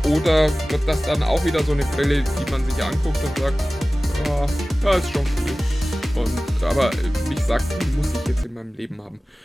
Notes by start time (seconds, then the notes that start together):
Already playing: D3 D4 F4 A4 A#4
0.03 D2 F3 A#4 G5, open hi-hat, tambourine
0.15 G4, closed hi-hat, tambourine
0.26 F3 D5 F5, kick, closed hi-hat, ride, tambourine
0.37 F3 G4, closed hi-hat
0.48 D2 G4 A#4, open hi-hat, tambourine
0.59 D4 D5 F5, closed hi-hat, tambourine
0.70 F3 G4, kick, snare, closed hi-hat, ride, tambourine
0.81 G4, closed hi-hat
0.92 D2 F3 G4, open hi-hat, tambourine
1.03 G3 D5 F5, closed hi-hat, tambourine
1.15 F4 G4, kick, closed hi-hat, ride, tambourine
1.26 G3 G4, closed hi-hat
1.37 D2 A#4 G5, open hi-hat, tambourine
1.48 F4 G4, closed hi-hat, tambourine
1.59 G4, kick, snare, closed hi-hat, ride
1.70 D4 G4, closed hi-hat
1.81 D2 F3 A#4 G5, open hi-hat, tambourine
1.92 F3 G4, closed hi-hat, tambourine
2.03 F3 A#4 D5, kick, closed hi-hat, ride, tambourine
2.15 F4 G4, closed hi-hat
2.26 D2 F3 G4, open hi-hat, tambourine
2.37 F3 A#4 D5, closed hi-hat, tambourine
2.48 A#3 G4, kick, snare, closed hi-hat, ride, tambourine
2.59 F3 G4, closed hi-hat
2.70 D2 F3 G4, open hi-hat, tambourine
2.81 G3 A#4 D5, closed hi-hat, tambourine
2.92 F3 G4, kick, closed hi-hat, ride, tambourine
3.03 G4, closed hi-hat
3.15 D2 A#4 D5, open hi-hat, tambourine
3.26 F3 G4, closed hi-hat, tambourine
3.37 F3 G4, kick, snare, closed hi-hat, ride, tambourine
3.48 F3 G4, closed hi-hat
3.59 D2 F3 G4 D#5, open hi-hat, tambourine
3.70 G4, closed hi-hat, tambourine
3.81 F3 G4 A#4, kick, closed hi-hat, ride
3.92 F3 D4, closed hi-hat
4.03 D2 D4 A#4, kick, open hi-hat, tambourine
4.15 D4 G4 A#4, closed hi-hat, tambourine
4.26 F3 D4, kick, snare, closed hi-hat, ride, tambourine
4.37 D4, closed hi-hat
4.48 D2 F3 D4, open hi-hat, tambourine
4.59 G3 F4 A4, closed hi-hat, tambourine
4.70 D4 F4, kick, closed hi-hat, ride, tambourine
4.81 G3 D4, closed hi-hat
4.92 D2 A#3 G4 A#4, snare, open hi-hat, tambourine
5.04 D4 F4, closed hi-hat, tambourine
5.15 D4, kick, snare, closed hi-hat, ride
5.26 D4, snare, closed hi-hat
5.37 D2 F3 D4 F4, open hi-hat, tambourine
5.48 F3 D4, snare, closed hi-hat, tambourine
5.59 G3 A#3 D#4 G4 A#4, kick, closed hi-hat, crash, ride, tambourine
5.70 D#4 A#4, closed hi-hat
5.81 D#2 G3 D#4, open hi-hat, tambourine
5.92 G3 G4 A#4, closed hi-hat, tambourine
6.03 D#4, kick, snare, closed hi-hat, ride, tambourine
6.15 G3 D#4, closed hi-hat
6.26 D#2 G3 D#4, open hi-hat, tambourine
6.37 A#3 G4 A#4, closed hi-hat, tambourine
6.48 G3 D#4, kick, closed hi-hat, ride, tambourine
6.59 D#4, closed hi-hat
6.70 D#2 D#4 C5 G5, open hi-hat, tambourine
6.81 G3 D#4, closed hi-hat, tambourine
6.92 G3 D#4, kick, snare, closed hi-hat, ride, tambourine
7.03 G3 D#4, closed hi-hat
7.15 D#2 G3 D#4 C5, open hi-hat, tambourine
7.26 D#4, closed hi-hat, tambourine
7.37 G3 D4 A#4 D5, kick, closed hi-hat, ride, tambourine
7.48 G3 D#4, closed hi-hat
7.59 D#2 D#4 G5, open hi-hat, tambourine
7.70 G4 A#4 D5, closed hi-hat, tambourine
7.81 G3 D#4, kick, snare, closed hi-hat, ride
7.92 D#4, closed hi-hat
8.03 D#2 G3 D#4, open hi-hat, tambourine
8.15 A#3 A#4 D5, closed hi-hat, tambourine
8.26 D#4 A#4, kick, closed hi-hat, ride
8.37 A#3 D#4, closed hi-hat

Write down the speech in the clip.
Oder wird das dann auch wieder so eine Brille, die man sich anguckt und sagt, ja, ja, ist schon cool. Und aber nicht sagt, die muss ich jetzt in meinem Leben haben.